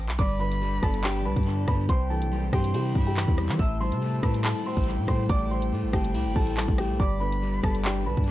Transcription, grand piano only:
0.19 D5 D6
0.40 B4 B5
0.83 A4 A5
1.04 G4 G5
1.25 B4 B5
1.68 B4 B5
1.90 C5 C6
2.10 A4 A5
2.53 G4 G5
2.74 G4 G5
3.07 G4 G5
3.60 E5 E6
3.81 C5 C6
4.23 B4 B5
4.44 A4 A5
4.66 C5 C6
5.08 C5 C6
5.30 D5 D6
5.51 C5 C6
5.93 G4 G5
6.36 A4 A5
6.57 A4 A5
6.79 G4 G5
7.00 D5 D6
7.20 B4 B5
7.64 A4 A5
7.85 G4 G5
8.06 B4 B5

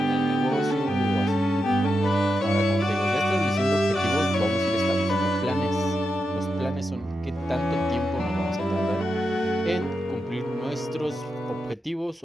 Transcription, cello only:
Already playing: D3
0.90 G2
1.66 G2
2.43 G2
3.19 G2
3.94 F#2
4.71 F#2
5.47 F#2
6.24 F#2
6.99 E2
7.79 E2
8.57 F#2
9.39 F#2
10.23 B2
11.08 B2

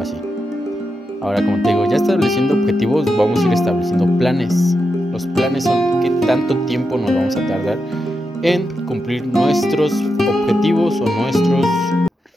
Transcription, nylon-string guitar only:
Already playing: D4
1.37 D#4
1.64 F4
2.22 G4
3.07 G#4
3.36 F4
5.37 G4
5.65 F4
6.22 D#4
7.07 C4
7.36 D#4
9.35 F4
9.62 G4
10.19 G4
10.30 G#4
11.06 A#4
11.35 G#4
11.63 A#4

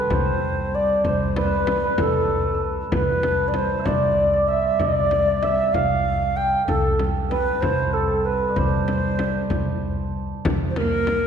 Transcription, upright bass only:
0.10 C2
1.05 C2
1.99 C2
2.93 C2
3.87 C2
4.80 C2
5.74 C2
6.69 C2
7.63 C2
8.57 C2
9.51 C2
10.45 C2

